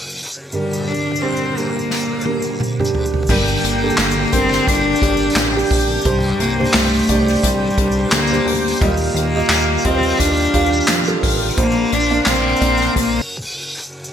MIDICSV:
0, 0, Header, 1, 6, 480
1, 0, Start_track
1, 0, Key_signature, -2, "minor"
1, 0, Tempo, 690449
1, 364, Time_signature, 4, 2, 24, 8
1, 9188, End_track
2, 0, Start_track
2, 0, Title_t, "Tonewheel organ"
2, 0, Program_c, 0, 16
2, 2287, Note_on_c, 0, 67, 56
2, 2290, Note_on_c, 0, 58, 61
2, 2290, Note_on_c, 0, 62, 64
2, 2291, Note_on_c, 0, 79, 71
2, 4189, Note_off_c, 0, 67, 0
2, 4190, Note_off_c, 0, 58, 0
2, 4220, Note_on_c, 0, 67, 59
2, 4221, Note_on_c, 0, 72, 60
2, 6101, Note_off_c, 0, 62, 0
2, 6101, Note_off_c, 0, 79, 0
2, 6114, Note_off_c, 0, 72, 0
2, 6134, Note_on_c, 0, 51, 66
2, 6134, Note_on_c, 0, 77, 70
2, 6136, Note_on_c, 0, 58, 59
2, 8024, Note_off_c, 0, 67, 0
2, 8030, Note_off_c, 0, 51, 0
2, 8032, Note_off_c, 0, 58, 0
2, 8052, Note_on_c, 0, 58, 58
2, 8056, Note_on_c, 0, 62, 65
2, 8056, Note_on_c, 0, 72, 58
2, 9188, Note_off_c, 0, 58, 0
2, 9188, Note_off_c, 0, 62, 0
2, 9188, Note_off_c, 0, 72, 0
2, 9188, Note_off_c, 0, 77, 0
2, 9188, End_track
3, 0, Start_track
3, 0, Title_t, "Felt piano"
3, 0, Program_c, 1, 0
3, 368, Note_on_c, 1, 43, 45
3, 368, Note_on_c, 1, 55, 52
3, 369, Note_on_c, 1, 50, 44
3, 369, Note_on_c, 1, 62, 48
3, 371, Note_on_c, 1, 70, 60
3, 480, Control_c, 1, 64, 127
3, 757, Note_off_c, 1, 55, 0
3, 757, Note_off_c, 1, 62, 0
3, 759, Note_off_c, 1, 70, 0
3, 849, Note_on_c, 1, 55, 57
3, 849, Note_on_c, 1, 62, 49
3, 850, Note_on_c, 1, 72, 59
3, 1043, Note_off_c, 1, 55, 0
3, 1043, Note_off_c, 1, 62, 0
3, 1043, Note_off_c, 1, 72, 0
3, 1087, Note_on_c, 1, 55, 51
3, 1088, Note_on_c, 1, 70, 61
3, 1090, Note_on_c, 1, 62, 49
3, 1477, Note_off_c, 1, 55, 0
3, 1478, Note_off_c, 1, 62, 0
3, 1478, Note_off_c, 1, 70, 0
3, 1566, Note_on_c, 1, 62, 54
3, 1568, Note_on_c, 1, 55, 58
3, 1569, Note_on_c, 1, 70, 63
3, 1855, Note_off_c, 1, 62, 0
3, 1856, Note_off_c, 1, 55, 0
3, 1857, Note_off_c, 1, 70, 0
3, 1945, Note_on_c, 1, 55, 68
3, 1946, Note_on_c, 1, 62, 64
3, 1946, Note_on_c, 1, 67, 78
3, 2222, Note_off_c, 1, 55, 0
3, 2222, Note_off_c, 1, 62, 0
3, 2222, Note_off_c, 1, 67, 0
3, 2262, Note_off_c, 1, 43, 0
3, 2262, Note_off_c, 1, 50, 0
3, 2288, Note_on_c, 1, 43, 58
3, 2288, Note_on_c, 1, 50, 64
3, 2290, Note_on_c, 1, 55, 67
3, 2290, Note_on_c, 1, 62, 66
3, 2291, Note_on_c, 1, 70, 73
3, 2297, Control_c, 1, 64, 0
3, 2433, Control_c, 1, 64, 127
3, 2577, Note_off_c, 1, 55, 0
3, 2577, Note_off_c, 1, 62, 0
3, 2578, Note_off_c, 1, 70, 0
3, 2663, Note_on_c, 1, 55, 72
3, 2664, Note_on_c, 1, 62, 67
3, 2667, Note_on_c, 1, 69, 78
3, 2941, Note_off_c, 1, 55, 0
3, 2941, Note_off_c, 1, 62, 0
3, 2943, Note_off_c, 1, 69, 0
3, 2981, Note_off_c, 1, 43, 0
3, 2981, Note_off_c, 1, 50, 0
3, 3009, Note_on_c, 1, 55, 70
3, 3011, Note_on_c, 1, 62, 66
3, 3012, Note_on_c, 1, 70, 70
3, 3399, Note_off_c, 1, 55, 0
3, 3399, Note_off_c, 1, 62, 0
3, 3400, Note_off_c, 1, 70, 0
3, 3487, Note_on_c, 1, 55, 69
3, 3488, Note_on_c, 1, 62, 65
3, 3491, Note_on_c, 1, 67, 81
3, 3776, Note_off_c, 1, 55, 0
3, 3776, Note_off_c, 1, 62, 0
3, 3778, Note_off_c, 1, 67, 0
3, 3865, Note_on_c, 1, 55, 81
3, 3865, Note_on_c, 1, 62, 72
3, 3866, Note_on_c, 1, 67, 91
3, 4142, Note_off_c, 1, 55, 0
3, 4142, Note_off_c, 1, 62, 0
3, 4142, Note_off_c, 1, 67, 0
3, 4206, Note_on_c, 1, 55, 72
3, 4207, Note_on_c, 1, 62, 62
3, 4209, Note_on_c, 1, 43, 61
3, 4211, Note_on_c, 1, 72, 76
3, 4217, Control_c, 1, 64, 0
3, 4331, Control_c, 1, 64, 127
3, 4495, Note_off_c, 1, 55, 0
3, 4496, Note_off_c, 1, 62, 0
3, 4498, Note_off_c, 1, 72, 0
3, 4582, Note_on_c, 1, 55, 72
3, 4582, Note_on_c, 1, 62, 64
3, 4584, Note_on_c, 1, 72, 73
3, 4860, Note_off_c, 1, 55, 0
3, 4860, Note_off_c, 1, 62, 0
3, 4861, Note_off_c, 1, 72, 0
3, 4901, Note_off_c, 1, 43, 0
3, 4930, Note_on_c, 1, 55, 74
3, 4931, Note_on_c, 1, 62, 65
3, 4931, Note_on_c, 1, 74, 82
3, 5318, Note_off_c, 1, 55, 0
3, 5319, Note_off_c, 1, 62, 0
3, 5319, Note_off_c, 1, 74, 0
3, 5407, Note_on_c, 1, 55, 71
3, 5410, Note_on_c, 1, 62, 65
3, 5410, Note_on_c, 1, 67, 73
3, 5695, Note_off_c, 1, 55, 0
3, 5697, Note_off_c, 1, 62, 0
3, 5697, Note_off_c, 1, 67, 0
3, 5779, Note_on_c, 1, 62, 62
3, 5780, Note_on_c, 1, 55, 72
3, 5782, Note_on_c, 1, 72, 74
3, 6058, Note_off_c, 1, 62, 0
3, 6059, Note_off_c, 1, 55, 0
3, 6060, Note_off_c, 1, 72, 0
3, 6128, Note_on_c, 1, 55, 68
3, 6129, Note_on_c, 1, 46, 61
3, 6131, Note_on_c, 1, 65, 64
3, 6132, Note_on_c, 1, 75, 79
3, 6137, Control_c, 1, 64, 0
3, 6241, Control_c, 1, 64, 127
3, 6416, Note_off_c, 1, 55, 0
3, 6417, Note_off_c, 1, 65, 0
3, 6418, Note_off_c, 1, 75, 0
3, 6503, Note_on_c, 1, 55, 69
3, 6505, Note_on_c, 1, 65, 65
3, 6505, Note_on_c, 1, 75, 79
3, 6780, Note_off_c, 1, 55, 0
3, 6781, Note_off_c, 1, 65, 0
3, 6781, Note_off_c, 1, 75, 0
3, 6820, Note_off_c, 1, 46, 0
3, 6847, Note_on_c, 1, 55, 72
3, 6849, Note_on_c, 1, 65, 66
3, 6852, Note_on_c, 1, 75, 79
3, 7236, Note_off_c, 1, 55, 0
3, 7237, Note_off_c, 1, 65, 0
3, 7239, Note_off_c, 1, 75, 0
3, 7326, Note_on_c, 1, 55, 72
3, 7326, Note_on_c, 1, 65, 63
3, 7329, Note_on_c, 1, 77, 80
3, 7614, Note_off_c, 1, 55, 0
3, 7614, Note_off_c, 1, 65, 0
3, 7616, Note_off_c, 1, 77, 0
3, 7696, Note_on_c, 1, 55, 85
3, 7699, Note_on_c, 1, 65, 75
3, 7700, Note_on_c, 1, 69, 89
3, 7976, Note_off_c, 1, 55, 0
3, 7978, Note_off_c, 1, 65, 0
3, 7978, Note_off_c, 1, 69, 0
3, 8043, Note_on_c, 1, 58, 66
3, 8046, Note_on_c, 1, 62, 65
3, 8048, Note_on_c, 1, 72, 77
3, 8056, Control_c, 1, 64, 0
3, 8161, Control_c, 1, 64, 127
3, 8332, Note_off_c, 1, 58, 0
3, 8334, Note_off_c, 1, 62, 0
3, 8335, Note_off_c, 1, 72, 0
3, 8417, Note_on_c, 1, 58, 69
3, 8418, Note_on_c, 1, 62, 65
3, 8419, Note_on_c, 1, 74, 73
3, 8696, Note_off_c, 1, 58, 0
3, 8697, Note_off_c, 1, 62, 0
3, 8697, Note_off_c, 1, 74, 0
3, 8760, Note_on_c, 1, 58, 69
3, 8762, Note_on_c, 1, 62, 65
3, 8765, Note_on_c, 1, 74, 74
3, 9152, Note_off_c, 1, 58, 0
3, 9153, Note_off_c, 1, 62, 0
3, 9155, Note_off_c, 1, 74, 0
3, 9188, End_track
4, 0, Start_track
4, 0, Title_t, "Cello"
4, 0, Program_c, 2, 42
4, 372, Note_on_c, 2, 55, 69
4, 610, Note_on_c, 2, 62, 73
4, 621, Note_off_c, 2, 55, 0
4, 849, Note_on_c, 2, 60, 76
4, 859, Note_off_c, 2, 62, 0
4, 1090, Note_on_c, 2, 58, 75
4, 1101, Note_off_c, 2, 60, 0
4, 2050, Note_off_c, 2, 58, 0
4, 2300, Note_on_c, 2, 55, 88
4, 2405, Note_off_c, 2, 55, 0
4, 2529, Note_on_c, 2, 58, 90
4, 3010, Note_on_c, 2, 60, 93
4, 3020, Note_off_c, 2, 58, 0
4, 3250, Note_on_c, 2, 62, 100
4, 3261, Note_off_c, 2, 60, 0
4, 3969, Note_off_c, 2, 62, 0
4, 4216, Note_on_c, 2, 55, 84
4, 4452, Note_on_c, 2, 58, 84
4, 4462, Note_off_c, 2, 55, 0
4, 4687, Note_on_c, 2, 57, 88
4, 4698, Note_off_c, 2, 58, 0
4, 5165, Note_on_c, 2, 55, 88
4, 5176, Note_off_c, 2, 57, 0
4, 5640, Note_off_c, 2, 55, 0
4, 5644, Note_on_c, 2, 58, 101
4, 5994, Note_off_c, 2, 58, 0
4, 6126, Note_on_c, 2, 55, 92
4, 6235, Note_off_c, 2, 55, 0
4, 6372, Note_on_c, 2, 58, 99
4, 6848, Note_on_c, 2, 60, 94
4, 6859, Note_off_c, 2, 58, 0
4, 7088, Note_on_c, 2, 62, 101
4, 7098, Note_off_c, 2, 60, 0
4, 7807, Note_off_c, 2, 62, 0
4, 8057, Note_on_c, 2, 58, 96
4, 8301, Note_on_c, 2, 62, 100
4, 8311, Note_off_c, 2, 58, 0
4, 8533, Note_off_c, 2, 62, 0
4, 8538, Note_on_c, 2, 60, 98
4, 8984, Note_off_c, 2, 60, 0
4, 9028, Note_on_c, 2, 58, 86
4, 9188, Note_off_c, 2, 58, 0
4, 9188, End_track
5, 0, Start_track
5, 0, Title_t, "Analog synth bass"
5, 0, Program_c, 3, 38
5, 2286, Note_on_c, 3, 31, 105
5, 2484, Note_off_c, 3, 31, 0
5, 2528, Note_on_c, 3, 31, 92
5, 2725, Note_off_c, 3, 31, 0
5, 2767, Note_on_c, 3, 31, 103
5, 2965, Note_off_c, 3, 31, 0
5, 3010, Note_on_c, 3, 31, 98
5, 3206, Note_off_c, 3, 31, 0
5, 3247, Note_on_c, 3, 31, 94
5, 3444, Note_off_c, 3, 31, 0
5, 3489, Note_on_c, 3, 31, 98
5, 3686, Note_off_c, 3, 31, 0
5, 3720, Note_on_c, 3, 33, 91
5, 3920, Note_off_c, 3, 33, 0
5, 3966, Note_on_c, 3, 34, 92
5, 4164, Note_off_c, 3, 34, 0
5, 4205, Note_on_c, 3, 36, 98
5, 4403, Note_off_c, 3, 36, 0
5, 4447, Note_on_c, 3, 36, 99
5, 4644, Note_off_c, 3, 36, 0
5, 4689, Note_on_c, 3, 36, 98
5, 4885, Note_off_c, 3, 36, 0
5, 4926, Note_on_c, 3, 36, 101
5, 5124, Note_off_c, 3, 36, 0
5, 5167, Note_on_c, 3, 36, 107
5, 5364, Note_off_c, 3, 36, 0
5, 5406, Note_on_c, 3, 36, 85
5, 5604, Note_off_c, 3, 36, 0
5, 5644, Note_on_c, 3, 38, 90
5, 5842, Note_off_c, 3, 38, 0
5, 5878, Note_on_c, 3, 38, 90
5, 6079, Note_off_c, 3, 38, 0
5, 6126, Note_on_c, 3, 39, 112
5, 6323, Note_off_c, 3, 39, 0
5, 6357, Note_on_c, 3, 39, 98
5, 6558, Note_off_c, 3, 39, 0
5, 6598, Note_on_c, 3, 39, 98
5, 6798, Note_off_c, 3, 39, 0
5, 6848, Note_on_c, 3, 39, 100
5, 7044, Note_off_c, 3, 39, 0
5, 7088, Note_on_c, 3, 39, 93
5, 7284, Note_off_c, 3, 39, 0
5, 7327, Note_on_c, 3, 39, 90
5, 7524, Note_off_c, 3, 39, 0
5, 7565, Note_on_c, 3, 41, 89
5, 7762, Note_off_c, 3, 41, 0
5, 7806, Note_on_c, 3, 33, 80
5, 8003, Note_off_c, 3, 33, 0
5, 8048, Note_on_c, 3, 34, 106
5, 8244, Note_off_c, 3, 34, 0
5, 8291, Note_on_c, 3, 34, 100
5, 8486, Note_off_c, 3, 34, 0
5, 8527, Note_on_c, 3, 34, 105
5, 8723, Note_off_c, 3, 34, 0
5, 8768, Note_on_c, 3, 34, 90
5, 8964, Note_off_c, 3, 34, 0
5, 9009, Note_on_c, 3, 34, 96
5, 9188, Note_off_c, 3, 34, 0
5, 9188, End_track
6, 0, Start_track
6, 0, Title_t, "Drums"
6, 1326, Note_on_c, 9, 38, 44
6, 1395, Note_off_c, 9, 38, 0
6, 1567, Note_on_c, 9, 48, 55
6, 1636, Note_off_c, 9, 48, 0
6, 1809, Note_on_c, 9, 47, 67
6, 1879, Note_off_c, 9, 47, 0
6, 1944, Note_on_c, 9, 45, 60
6, 2013, Note_off_c, 9, 45, 0
6, 2049, Note_on_c, 9, 43, 77
6, 2118, Note_off_c, 9, 43, 0
6, 2181, Note_on_c, 9, 43, 65
6, 2251, Note_off_c, 9, 43, 0
6, 2288, Note_on_c, 9, 36, 107
6, 2291, Note_on_c, 9, 49, 83
6, 2358, Note_off_c, 9, 36, 0
6, 2361, Note_off_c, 9, 49, 0
6, 2534, Note_on_c, 9, 42, 60
6, 2603, Note_off_c, 9, 42, 0
6, 2762, Note_on_c, 9, 39, 79
6, 2768, Note_on_c, 9, 38, 99
6, 2772, Note_on_c, 9, 42, 84
6, 2832, Note_off_c, 9, 39, 0
6, 2837, Note_off_c, 9, 38, 0
6, 2841, Note_off_c, 9, 42, 0
6, 3010, Note_on_c, 9, 36, 77
6, 3010, Note_on_c, 9, 42, 77
6, 3079, Note_off_c, 9, 36, 0
6, 3079, Note_off_c, 9, 42, 0
6, 3144, Note_on_c, 9, 38, 31
6, 3214, Note_off_c, 9, 38, 0
6, 3250, Note_on_c, 9, 36, 80
6, 3255, Note_on_c, 9, 42, 89
6, 3320, Note_off_c, 9, 36, 0
6, 3325, Note_off_c, 9, 42, 0
6, 3489, Note_on_c, 9, 36, 93
6, 3494, Note_on_c, 9, 42, 63
6, 3559, Note_off_c, 9, 36, 0
6, 3564, Note_off_c, 9, 42, 0
6, 3724, Note_on_c, 9, 39, 85
6, 3729, Note_on_c, 9, 38, 109
6, 3730, Note_on_c, 9, 42, 90
6, 3793, Note_off_c, 9, 39, 0
6, 3799, Note_off_c, 9, 38, 0
6, 3799, Note_off_c, 9, 42, 0
6, 3969, Note_on_c, 9, 36, 95
6, 3971, Note_on_c, 9, 46, 72
6, 4038, Note_off_c, 9, 36, 0
6, 4040, Note_off_c, 9, 46, 0
6, 4208, Note_on_c, 9, 36, 109
6, 4208, Note_on_c, 9, 42, 88
6, 4277, Note_off_c, 9, 42, 0
6, 4278, Note_off_c, 9, 36, 0
6, 4450, Note_on_c, 9, 42, 65
6, 4520, Note_off_c, 9, 42, 0
6, 4681, Note_on_c, 9, 39, 72
6, 4686, Note_on_c, 9, 38, 103
6, 4691, Note_on_c, 9, 42, 81
6, 4751, Note_off_c, 9, 39, 0
6, 4756, Note_off_c, 9, 38, 0
6, 4760, Note_off_c, 9, 42, 0
6, 4929, Note_on_c, 9, 36, 76
6, 4929, Note_on_c, 9, 42, 73
6, 4999, Note_off_c, 9, 36, 0
6, 4999, Note_off_c, 9, 42, 0
6, 5064, Note_on_c, 9, 38, 32
6, 5133, Note_off_c, 9, 38, 0
6, 5169, Note_on_c, 9, 36, 80
6, 5171, Note_on_c, 9, 42, 88
6, 5238, Note_off_c, 9, 36, 0
6, 5240, Note_off_c, 9, 42, 0
6, 5407, Note_on_c, 9, 36, 84
6, 5408, Note_on_c, 9, 42, 68
6, 5477, Note_off_c, 9, 36, 0
6, 5478, Note_off_c, 9, 42, 0
6, 5642, Note_on_c, 9, 39, 80
6, 5648, Note_on_c, 9, 38, 107
6, 5648, Note_on_c, 9, 42, 87
6, 5712, Note_off_c, 9, 39, 0
6, 5717, Note_off_c, 9, 38, 0
6, 5718, Note_off_c, 9, 42, 0
6, 5891, Note_on_c, 9, 46, 73
6, 5961, Note_off_c, 9, 46, 0
6, 6128, Note_on_c, 9, 36, 104
6, 6130, Note_on_c, 9, 42, 92
6, 6198, Note_off_c, 9, 36, 0
6, 6200, Note_off_c, 9, 42, 0
6, 6372, Note_on_c, 9, 42, 64
6, 6441, Note_off_c, 9, 42, 0
6, 6600, Note_on_c, 9, 39, 74
6, 6605, Note_on_c, 9, 38, 95
6, 6609, Note_on_c, 9, 42, 83
6, 6669, Note_off_c, 9, 39, 0
6, 6675, Note_off_c, 9, 38, 0
6, 6679, Note_off_c, 9, 42, 0
6, 6846, Note_on_c, 9, 42, 76
6, 6849, Note_on_c, 9, 36, 78
6, 6916, Note_off_c, 9, 42, 0
6, 6918, Note_off_c, 9, 36, 0
6, 7089, Note_on_c, 9, 36, 77
6, 7092, Note_on_c, 9, 42, 91
6, 7158, Note_off_c, 9, 36, 0
6, 7161, Note_off_c, 9, 42, 0
6, 7327, Note_on_c, 9, 42, 64
6, 7328, Note_on_c, 9, 36, 84
6, 7397, Note_off_c, 9, 36, 0
6, 7397, Note_off_c, 9, 42, 0
6, 7561, Note_on_c, 9, 39, 82
6, 7566, Note_on_c, 9, 38, 105
6, 7567, Note_on_c, 9, 42, 86
6, 7630, Note_off_c, 9, 39, 0
6, 7636, Note_off_c, 9, 38, 0
6, 7636, Note_off_c, 9, 42, 0
6, 7808, Note_on_c, 9, 36, 96
6, 7810, Note_on_c, 9, 46, 73
6, 7878, Note_off_c, 9, 36, 0
6, 7879, Note_off_c, 9, 46, 0
6, 8048, Note_on_c, 9, 42, 92
6, 8049, Note_on_c, 9, 36, 111
6, 8117, Note_off_c, 9, 42, 0
6, 8118, Note_off_c, 9, 36, 0
6, 8289, Note_on_c, 9, 42, 64
6, 8358, Note_off_c, 9, 42, 0
6, 8520, Note_on_c, 9, 39, 72
6, 8525, Note_on_c, 9, 38, 95
6, 8529, Note_on_c, 9, 42, 85
6, 8589, Note_off_c, 9, 39, 0
6, 8595, Note_off_c, 9, 38, 0
6, 8599, Note_off_c, 9, 42, 0
6, 8770, Note_on_c, 9, 36, 75
6, 8770, Note_on_c, 9, 42, 73
6, 8840, Note_off_c, 9, 36, 0
6, 8840, Note_off_c, 9, 42, 0
6, 8904, Note_on_c, 9, 38, 31
6, 8974, Note_off_c, 9, 38, 0
6, 9010, Note_on_c, 9, 36, 80
6, 9014, Note_on_c, 9, 42, 86
6, 9080, Note_off_c, 9, 36, 0
6, 9083, Note_off_c, 9, 42, 0
6, 9188, End_track
0, 0, End_of_file